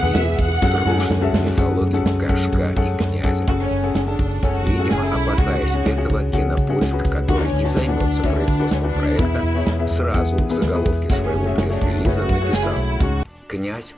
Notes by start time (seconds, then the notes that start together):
Already playing: B2 E3 B3 G#4 B4 E5 F#5
0.02 E2 G#4 B4 F#5, snare, shaker
0.15 E2 E5, snare, ride, shaker
0.27 shaker
0.38 E2 F#5, kick, ride, shaker
0.50 ride, shaker
0.61 F#2 C#3 G#3 A3 C#4 F#4 G#4 A4 F#5, kick, snare, shaker
0.74 snare, shaker
0.85 F#2 C#4 F#4 G#4 A4 G#5, shaker
0.99 snare, shaker
1.10 F#2, snare, shaker
1.21 C#4 F#4 G#4 A4 E5, shaker
1.33 F#2, snare, shaker
1.46 snare, shaker
1.57 F#2 C#3 F#3 A3 C#4 F#4 G#4 A4 F#5, kick, closed hi-hat
1.71 closed hi-hat
1.81 F#2, closed hi-hat
1.93 C#4 G#4 A4 F#5, closed hi-hat
2.05 F#2, snare
2.18 closed hi-hat
2.28 F#2 C#4 G#4 A4 F#5, kick, closed hi-hat
2.42 closed hi-hat
2.52 F#2, kick, closed hi-hat
2.65 closed hi-hat
2.76 F#2 C#4 G#4 A4 F#5, kick, closed hi-hat
2.88 closed hi-hat
3.00 F#2, snare
3.23 F#2 C#4 G#4 A4 F#5, kick, closed hi-hat
3.35 closed hi-hat
3.47 F#1 C#3 C#4 F#4 G#4 A4 F#5, kick, crash
3.60 C#4
3.71 F#1, closed hi-hat
3.83 C#4 G#4 A4 F#5
3.94 F#1 C#4, snare, closed hi-hat
4.07 C#4 D4 G#4 A4 A5
4.19 F#1, kick, closed hi-hat
4.31 closed hi-hat
4.43 F#1 C#4 G#4 A4 F#5, kick, closed hi-hat
4.55 F#4
4.66 F#2, kick, closed hi-hat
4.79 C#4 G#4 A4 F#5
4.90 F#1 G#4, snare, closed hi-hat
5.02 C#4 E4 G#4 A4 G#5
5.14 B1, closed hi-hat
5.38 C#2 G#2 C#4 F#4 G#4 F#5, kick, closed hi-hat
5.62 C#2, closed hi-hat
5.74 C#4 F#4 G#4 C#5, snare
5.85 C#2, snare, closed hi-hat
5.97 C#4 F#4 G#4 F#5
6.10 C#2, kick, closed hi-hat
6.33 C#2 C#4 F#4 G#4 F#5, kick, closed hi-hat
6.57 C#3, kick, closed hi-hat
6.69 C#4 F#4 G#4 F#5
6.81 C#2, snare, closed hi-hat
6.92 C#4 F#4 G#4 B4
7.05 C#2, kick, closed hi-hat
7.17 closed hi-hat
7.28 D2 D3 D4 F#4 B4 F#5, kick, closed hi-hat
7.41 C#4
7.52 D2, closed hi-hat
7.64 D4 F#4 B4 A5, snare
7.76 D2 C#4, snare, closed hi-hat
7.88 D4 F#4 B4 F#5
8.00 D2, kick, closed hi-hat
8.23 D2 C#4 D4 F#4 B4 E5, kick, closed hi-hat
8.36 D4
8.48 D3, kick, closed hi-hat
8.59 D4 F#4 B4 F#5
8.71 D2 C#4, snare, closed hi-hat
8.83 D4 F#4 B4 F#5
8.95 D2, closed hi-hat
9.19 E2 B2 B3 E4 G#4 E5, kick, closed hi-hat
9.43 E2, closed hi-hat
9.54 B3 E4 G#4 C#5
9.66 E2, snare, closed hi-hat
9.79 B3 E4 G#4 E5
9.90 E2, closed hi-hat
10.14 E2 B3 E4 G#4 F#5, kick, closed hi-hat
10.38 E3, kick, closed hi-hat
10.50 B3 E4 G#4 B4
10.62 E2, snare, closed hi-hat
10.74 B3 E4 G#4 B4
10.85 E2, kick, closed hi-hat
10.97 closed hi-hat
11.09 F#1 C#3 A3 F#4 G#4 C#5, kick, closed hi-hat
11.23 C#4
11.34 F#1, closed hi-hat
11.46 A3 F#4 G#4 E5, snare
11.57 F#1 C#4, snare, closed hi-hat
11.70 A3 D4 F#4 G#4 C#5
11.81 F#1, kick, closed hi-hat
12.05 F#1 A3 C#4 F#4 G#4 B4, kick, closed hi-hat
12.18 F#4
12.29 F#2, kick, closed hi-hat
12.41 A3 F#4 G#4 C#5
12.52 F#1 G#4, snare, closed hi-hat
12.65 A3 E4 F#4 G#4 C#5
12.76 B1, closed hi-hat
13.00 C#2 G#2 G#3 C#4 F#4 C#5, kick, closed hi-hat